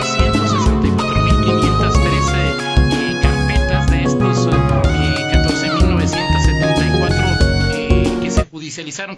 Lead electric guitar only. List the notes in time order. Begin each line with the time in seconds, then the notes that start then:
0.03 E5
1.00 D#5
1.95 C#5
2.28 F5
2.60 G#5
4.85 F#5
5.17 F#5
6.13 A#5
6.63 G#5
7.11 F#5